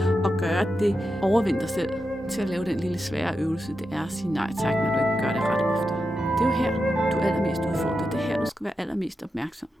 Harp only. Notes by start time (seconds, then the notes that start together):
0.02 G2
0.46 D4 F4
0.91 C2
1.37 G3
1.81 C4
2.26 G3
2.71 G2
3.16 G3
3.63 C4
4.12 G3
4.57 A1 A4 E5 A5
4.79 C4
4.99 A3
5.18 G3
5.36 C4 C5 C6
5.41 A5
5.59 E4
5.78 F4
5.99 E4
6.16 E2 B4 B5
6.37 C4
6.57 A3
6.76 G3
6.95 C4 A4 E5 A5
7.16 E4
7.36 F4
7.55 E4
7.73 G#1 E4 B4 E5
7.94 D4
8.14 B3
8.33 A3